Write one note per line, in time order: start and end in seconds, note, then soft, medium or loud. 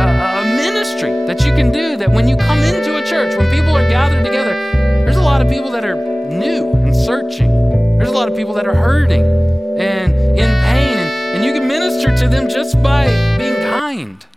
0.00 0.15 B1 loud
0.00 0.65 B3 medium
0.00 0.65 F#4 medium
0.00 0.65 A4 medium
0.00 0.65 C#5 medium
0.00 0.66 D5 medium
0.00 0.66 E5 loud
0.07 1.02 A4 loud
0.71 1.03 B3 medium
0.71 1.03 F#4 medium
0.71 1.03 A4 medium
0.71 1.03 C#5 medium
0.71 1.03 D5 medium
0.71 1.03 E5 loud
1.05 1.98 B3 medium
1.05 1.98 F#4 medium
1.05 1.98 A4 medium
1.05 1.98 C#5 medium
1.05 1.99 D5 medium
1.05 1.99 E5 loud
1.39 1.67 B1 medium
1.39 1.55 B4 medium
2.06 2.34 A#1 loud
2.06 2.37 B3 medium
2.06 2.37 F#4 medium
2.06 2.37 A4 medium
2.06 2.37 C#5 medium
2.06 2.37 D5 medium
2.06 2.37 E5 medium
2.37 2.67 A1 loud
2.37 2.69 A3 medium
2.37 2.69 G4 medium
2.37 2.69 G4 loud
2.37 2.69 B4 medium
2.37 2.69 C5 medium
2.37 2.70 D5 loud
2.70 3.64 A3 medium
2.70 3.64 G4 medium
2.70 3.35 A4 medium
2.70 3.64 B4 medium
2.70 3.64 C5 medium
2.70 3.65 D5 loud
3.38 4.20 E1 medium
3.38 3.69 B4 medium
3.71 4.64 A3 loud
3.71 4.65 G4 medium
3.71 4.21 A4 medium
3.71 4.65 B4 medium
3.71 4.65 C5 medium
3.71 4.65 D5 loud
4.24 5.02 G4 medium
4.71 5.00 C2 loud
4.71 5.03 A3 medium
4.71 5.03 G4 medium
4.71 5.03 B4 medium
4.71 5.03 C5 medium
4.71 5.03 D5 medium
5.06 5.48 B1 loud
5.06 5.98 B3 medium
5.06 5.98 F#4 medium
5.06 5.99 A4 medium
5.06 5.99 C#5 medium
5.06 5.99 D5 medium
5.06 5.99 E5 loud
6.05 6.36 B3 medium
6.05 6.36 F#4 medium
6.05 6.36 A4 medium
6.05 6.36 C#5 medium
6.05 6.37 D5 medium
6.05 6.37 E5 loud
6.39 7.31 B3 medium
6.39 7.32 F#4 medium
6.39 7.32 A4 medium
6.39 7.32 C#5 medium
6.39 7.32 D5 medium
6.39 7.32 E5 loud
6.73 7.00 B1 medium
7.39 7.67 A#1 loud
7.39 7.70 B3 medium
7.39 7.70 F#4 medium
7.39 7.70 A4 medium
7.39 7.70 C#5 medium
7.39 7.70 D5 medium
7.39 7.70 E5 medium
7.70 8.00 A1 loud
7.70 8.02 A3 medium
7.70 8.02 G4 medium
7.70 8.03 B4 medium
7.70 8.03 C5 medium
7.70 8.03 D5 loud
8.03 8.97 A3 medium
8.03 8.97 G4 medium
8.03 8.97 B4 medium
8.03 8.98 C5 medium
8.03 8.98 D5 loud
8.73 9.53 E1 medium
9.04 9.98 A3 medium
9.04 9.98 G4 medium
9.04 9.98 B4 medium
9.04 9.98 C5 medium
9.04 9.98 D5 loud
10.05 10.34 C2 medium
10.05 10.36 A3 medium
10.05 10.36 G4 medium
10.05 10.36 B4 medium
10.05 10.37 C5 medium
10.05 10.37 D5 medium
10.39 10.82 B1 loud
10.39 11.32 B3 medium
10.39 11.32 F#4 medium
10.39 10.70 F#4 loud
10.39 11.32 A4 medium
10.39 11.32 C#5 medium
10.39 11.32 D5 medium
10.39 11.32 E5 loud
10.73 11.69 A4 loud
11.38 11.69 B3 medium
11.38 11.70 F#4 medium
11.38 11.70 A4 medium
11.38 11.70 C#5 medium
11.38 11.70 D5 medium
11.38 11.70 E5 loud
11.72 12.65 B3 medium
11.72 12.65 F#4 medium
11.72 12.65 A4 medium
11.72 12.65 C#5 medium
11.72 12.65 D5 medium
11.72 12.65 E5 loud
12.06 12.34 B1 medium
12.06 12.22 B4 medium
12.72 13.00 A#1 loud
12.72 13.03 B3 medium
12.72 13.03 F#4 medium
12.72 13.03 A4 medium
12.72 13.04 C#5 medium
12.72 13.04 D5 medium
12.72 13.04 E5 medium
13.04 13.34 A1 loud
13.04 13.36 A3 medium
13.04 13.36 G4 medium
13.04 13.36 G4 loud
13.04 13.36 B4 medium
13.04 13.36 C5 medium
13.04 13.36 D5 medium
13.37 13.80 A3 medium
13.37 13.80 G4 medium
13.37 13.80 A4 medium
13.37 13.80 B4 medium
13.37 13.80 C5 medium
13.37 13.80 D5 loud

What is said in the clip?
a, a ministry that you can do that when you come into a church, when people are gathered together, there's a lot of people that are new and searching. There's a lot of people that are hurting and in pain, and, and you can minister to them just by being kind